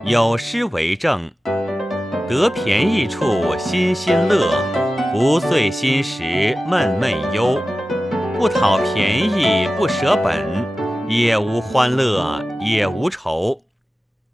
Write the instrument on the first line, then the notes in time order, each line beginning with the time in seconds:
grand piano
0.06 D3 D4 F#4 D5
1.45 G2 G4 B4 E5
1.68 G3 D5
1.80 C5
1.90 G2 D5
2.12 F#2 A4 C5 D#5
2.35 F#3
2.45 C5
2.56 F#2 B4
2.77 F#2 D4 F#4 A4
3.01 F#3
3.21 F#2 C5
3.32 E5
3.42 F#3 F#4 A4 D5
3.65 F#2
3.87 F#3
4.07 G2 G4 B4 E5
4.30 G3 D5
4.42 C5
4.51 G2 D5
4.74 C3 G4 C5 E5
4.98 C4 F#5
5.20 C3 E5
5.42 D3 F#4 A4 D5
5.66 D4
5.88 D3
6.11 D4
6.21 F#5
6.33 D3 E5
6.45 F#5
6.56 D4 G5
6.68 F#5
6.78 G2 G4 B4 E5
7.01 G3 D5
7.12 C5
7.23 G2 D5
7.44 F#2 D#5
7.56 C5
7.67 F#3 D5
7.79 C5
7.90 F#2 B4
8.11 F#2 A4
8.22 G4
8.34 F#3 A4
8.44 B4
8.55 F#2 C5
8.66 E5
8.77 F#3 F#4 A4 D5
8.99 F#2
9.21 F#3 C5
9.32 D5
9.43 F#2 A4 E5
9.65 F#3 D5
9.77 C#5
9.88 F#2 D5
9.99 F#5
10.11 G2 G4 B4 E5
10.32 G3 D5
10.44 C#5
10.55 G2 D5
10.77 A2 D4 F#4 A4
11.03 A3
11.25 A2
11.47 A2
11.70 A3
11.93 A2
12.15 D3 F#3 A3 D4 A4
12.26 C#5
12.38 D5
12.49 F#5
12.60 G5
12.71 E5
12.82 C#3 A3 E4 F#5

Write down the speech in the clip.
有诗为证：得便宜处心心乐，不遂心时闷闷忧。不讨便宜不舍本，也无欢乐也无愁。